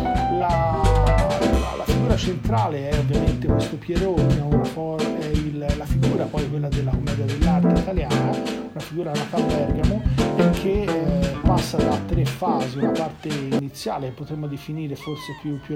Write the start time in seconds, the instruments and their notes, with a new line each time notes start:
Already playing: upright piano G3 B3 C4 E4
0.02 upright piano F#5, muted upright bass stroke
0.15 upright bass B1, upright piano G5, kick, snare
0.40 upright piano F5
0.49 upright bass C2, upright piano E5, brush sweep, kick, snare
0.60 upright bass A1
0.72 upright bass G1, upright piano G4
0.83 upright bass G1, upright piano B4, snare, hi-hat pedal
0.95 mid tom
1.03 upright piano D#5, mid tom
1.08 upright piano E5
1.18 upright bass B1, upright piano D5, hi-hat pedal, high tom
1.30 snare
1.40 upright piano A2 G3 B3 C4 E4, snare
1.53 brush sweep, kick, snare, crash
1.87 upright bass C3, upright piano G3 A3 B3 C4 E4, snare
2.10 upright bass A2, snare
2.22 upright bass B2, snare
2.45 upright bass A2
2.57 brush sweep, snare
2.91 upright bass C3, snare
3.13 upright bass A2, upright piano G3 A3 B3 C4 E4, snare
3.26 upright bass B2, snare
3.48 upright bass A2, upright piano F3 A3 C4 D4 E4
3.61 brush sweep, snare
3.95 upright bass E3, snare
4.17 upright bass C3, upright piano F3 A3 C4 D4 E4, snare
4.29 upright bass D3, snare
4.51 upright bass B2, upright piano G3 A3 B3 C4 G4
4.64 brush sweep, snare
4.99 upright piano G3 A3 B3 C4 E4, snare
5.21 snare
5.34 upright bass E3, snare
5.68 upright bass D3, brush sweep, snare
5.90 upright bass C3
6.02 upright bass A2, upright piano F3 A3 C4 D4 E4, snare
6.37 upright bass D3, snare
6.72 upright bass C3, brush sweep, snare
6.93 upright bass B2
7.07 upright bass A2, snare
7.28 snare
7.41 upright bass F3, snare
7.63 upright piano G3 A3 B3 C4 E4
7.75 upright bass E3, brush sweep, snare
7.97 upright bass D3
8.10 upright bass C3, upright piano G3 A3 B3 C4 E4, snare
8.32 snare
8.45 snare
8.80 brush sweep, snare
9.14 snare
9.36 upright piano G3 A3 B3 C4 E4, snare
9.49 upright bass G2, snare
9.70 upright bass A2
9.83 upright bass B2, brush sweep, snare
10.05 upright bass C3
10.18 upright bass D3, upright piano G3 A3 C4 D#4 F4, snare
10.39 upright bass F3, snare
10.53 snare
10.74 upright bass D3
10.87 upright bass E3, brush sweep, snare
11.08 upright bass F3
11.22 upright bass E3, snare
11.34 upright bass D3
11.44 upright bass C3, upright piano E3 G#3 B3 D4 E4
11.57 upright bass B2, snare
11.78 upright bass G#2, upright piano G3 A3 B3 C4 E4, snare
11.91 upright bass G2, brush sweep, snare
12.13 upright bass C3
12.26 snare
12.46 upright piano G3 A3 B3 C4 E4
12.60 snare
12.81 upright piano G3 A3 B3 C4 E4
12.95 brush sweep, snare
13.30 snare
13.51 upright piano G3 A3 B3 C4 E4, snare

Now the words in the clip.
La, la, la, figura centrale è ovviamente questo Pierrot che for- è il, la figura poi quella della commedia dell'arte italiana, una figura nata a Bergamo e che eh, passa da tre fasi, una parte iniziale potremmo definire forse più, più